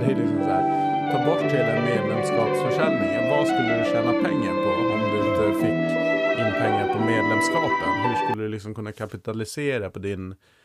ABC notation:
X:1
M:4/4
L:1/16
Q:1/4=86
K:Em
V:1 name="Violin"
z2 g4 f d e2 d c d2 c d | e4 f e d2 c8 | e6 g2 b6 a2 |]
V:2 name="Cello"
E4 D4 G4 F4 | E2 C2 D8 E4 | B,2 D2 G2 F2 E4 G4 |]
V:3 name="Felt piano"
G,, D B G2 D B G D, D B G,2 D B G | C,, D c E2 D c E G,, D c E2 D c E | E,, D B G2 D B G B,, D B G2 D B G |]
V:4 name="Sub bass" clef=bass
G,,,16 | C,,16 | E,,,16 |]